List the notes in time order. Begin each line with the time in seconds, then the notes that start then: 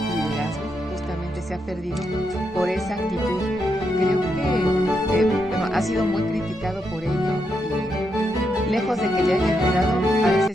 Already playing: A1 A2 A3 C#4 E4 A4 G5
0.32 E5
0.55 D2 D3 A3 D4 F4 A4 D5
1.90 D2 D3 F#3 A3 F#4 A4 D5 F#5
2.12 D2 A3 A4 D5
2.33 D2 A3 A4 D5 A5
2.54 D2 F#3 A3 A4 D5 A5
2.75 D2 G3 A3 G4 A4 D5 G5
2.96 D2 A3 A4 D5 A5
3.17 C#2 G3 A3 B3 A4 B4 E5 B5
3.38 C#2 A3 A4 E5 A5
3.59 C#2 G3 A3 G4 A4 E5 G5
3.80 C#2 F#3 A3 F#4 A4 E5 F#5
4.01 C#2 A3 A4 E5
4.22 C#2 E3 A3 E4 A4 E5
4.43 D2 D3 F#3 D4 F#4 A4 D5 F#5
4.65 D2 D4 A4 D5
4.86 D2 A3 D4 A4 D5 A5
5.07 G1 A3 B3 D4 A4 B4 D5 A5
5.29 G1 G3 D4 G4 B4 D5 G5
5.51 G1 F#3 D4 F#4 B4 D5 F#5
5.73 A1 E3 A3 E4 A4 D5 E5
5.95 A1 A3 A4 D5
6.16 A1 A3 A4 D5
6.38 A1 A3 A4 C#5
6.61 A1 A3 A4 D5
6.83 A1 A3 A4 E5
7.05 D2 D3 F#3 A3 F#4 A4 D5 F#5
7.27 D2 A3 A4 D5
7.48 D2 A3 A4 D5 A5
7.70 D2 F#3 A3 A4 D5 A5
7.91 D2 G3 A3 G4 A4 D5 G5
8.12 D2 A3 A4 D5 A5
8.34 C#2 G3 A3 B3 A4 B4 E5 B5
8.55 C#2 A3 A4 E5 A5
8.76 C#2 G3 A3 G4 A4 E5 G5
8.97 C#2 F#3 A3 F#4 A4 E5 F#5
9.18 C#2 A3 A4 E5
9.39 C#2 E3 A3 E4 A4 E5
9.59 D2 D3 F#3 A3 B3 F#4 A4 D5 F#5
9.81 D2 F#3 A3 F#4 A4 D5 F#5
10.02 D2 A3 A4 D5 A5
10.24 A1 G3 A3 G4 A4 C#5 G5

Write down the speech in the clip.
liderazgo justamente se ha perdido por esa actitud. Creo que eh, bueno, ha sido muy criticado por ello y lejos de que le haya ayudado, parece